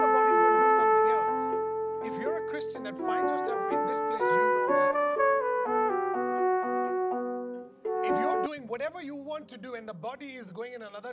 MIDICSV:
0, 0, Header, 1, 4, 480
1, 0, Start_track
1, 0, Key_signature, 2, "major"
1, 0, Tempo, 486618
1, 781, Time_signature, 5, 2, 24, 8
1, 8347, End_track
2, 0, Start_track
2, 0, Title_t, "Flugelhorn"
2, 0, Program_c, 0, 56
2, 0, Note_on_c, 0, 69, 96
2, 2709, Note_off_c, 0, 69, 0
2, 2952, Note_on_c, 0, 66, 79
2, 3435, Note_on_c, 0, 67, 76
2, 3450, Note_off_c, 0, 66, 0
2, 3666, Note_on_c, 0, 69, 76
2, 3681, Note_off_c, 0, 67, 0
2, 4136, Note_off_c, 0, 69, 0
2, 4142, Note_on_c, 0, 71, 87
2, 4618, Note_on_c, 0, 73, 85
2, 4633, Note_off_c, 0, 71, 0
2, 4858, Note_off_c, 0, 73, 0
2, 4864, Note_on_c, 0, 74, 78
2, 5084, Note_off_c, 0, 74, 0
2, 5110, Note_on_c, 0, 73, 83
2, 5338, Note_on_c, 0, 71, 74
2, 5353, Note_off_c, 0, 73, 0
2, 5580, Note_on_c, 0, 69, 83
2, 5595, Note_off_c, 0, 71, 0
2, 5815, Note_on_c, 0, 67, 81
2, 5830, Note_off_c, 0, 69, 0
2, 6062, Note_on_c, 0, 66, 75
2, 6076, Note_off_c, 0, 67, 0
2, 7478, Note_off_c, 0, 66, 0
2, 7742, Note_on_c, 0, 66, 78
2, 8347, Note_off_c, 0, 66, 0
2, 8347, End_track
3, 0, Start_track
3, 0, Title_t, "Felt piano"
3, 0, Program_c, 1, 0
3, 0, Note_on_c, 1, 60, 80
3, 231, Note_off_c, 1, 60, 0
3, 294, Note_on_c, 1, 65, 74
3, 503, Note_off_c, 1, 65, 0
3, 531, Note_on_c, 1, 60, 68
3, 741, Note_off_c, 1, 60, 0
3, 772, Note_on_c, 1, 69, 71
3, 1186, Note_off_c, 1, 69, 0
3, 1258, Note_on_c, 1, 60, 70
3, 1464, Note_off_c, 1, 60, 0
3, 1501, Note_on_c, 1, 69, 70
3, 1911, Note_off_c, 1, 69, 0
3, 1983, Note_on_c, 1, 60, 69
3, 2186, Note_off_c, 1, 60, 0
3, 2227, Note_on_c, 1, 69, 82
3, 2634, Note_off_c, 1, 69, 0
3, 2710, Note_on_c, 1, 60, 74
3, 2910, Note_off_c, 1, 60, 0
3, 2946, Note_on_c, 1, 64, 70
3, 3147, Note_off_c, 1, 64, 0
3, 3180, Note_on_c, 1, 62, 68
3, 3384, Note_off_c, 1, 62, 0
3, 3416, Note_on_c, 1, 69, 60
3, 3622, Note_off_c, 1, 69, 0
3, 3655, Note_on_c, 1, 62, 69
3, 4067, Note_off_c, 1, 62, 0
3, 4136, Note_on_c, 1, 66, 71
3, 4548, Note_off_c, 1, 66, 0
3, 4619, Note_on_c, 1, 62, 76
3, 5030, Note_off_c, 1, 62, 0
3, 5090, Note_on_c, 1, 69, 64
3, 5505, Note_off_c, 1, 69, 0
3, 5574, Note_on_c, 1, 59, 68
3, 5782, Note_off_c, 1, 59, 0
3, 5814, Note_on_c, 1, 66, 58
3, 6022, Note_off_c, 1, 66, 0
3, 6053, Note_on_c, 1, 59, 69
3, 6262, Note_off_c, 1, 59, 0
3, 6290, Note_on_c, 1, 66, 71
3, 6500, Note_off_c, 1, 66, 0
3, 6535, Note_on_c, 1, 59, 69
3, 6743, Note_off_c, 1, 59, 0
3, 6774, Note_on_c, 1, 66, 62
3, 6983, Note_off_c, 1, 66, 0
3, 7013, Note_on_c, 1, 59, 74
3, 7429, Note_off_c, 1, 59, 0
3, 7741, Note_on_c, 1, 69, 72
3, 7949, Note_off_c, 1, 69, 0
3, 7978, Note_on_c, 1, 62, 73
3, 8187, Note_off_c, 1, 62, 0
3, 8221, Note_on_c, 1, 69, 60
3, 8347, Note_off_c, 1, 69, 0
3, 8347, End_track
4, 0, Start_track
4, 0, Title_t, "Upright bass"
4, 0, Program_c, 2, 32
4, 0, Note_on_c, 2, 29, 67
4, 745, Note_off_c, 2, 29, 0
4, 790, Note_on_c, 2, 29, 67
4, 3141, Note_off_c, 2, 29, 0
4, 3182, Note_on_c, 2, 38, 64
4, 5542, Note_off_c, 2, 38, 0
4, 5582, Note_on_c, 2, 35, 63
4, 7946, Note_off_c, 2, 35, 0
4, 7978, Note_on_c, 2, 38, 70
4, 8347, Note_off_c, 2, 38, 0
4, 8347, End_track
0, 0, End_of_file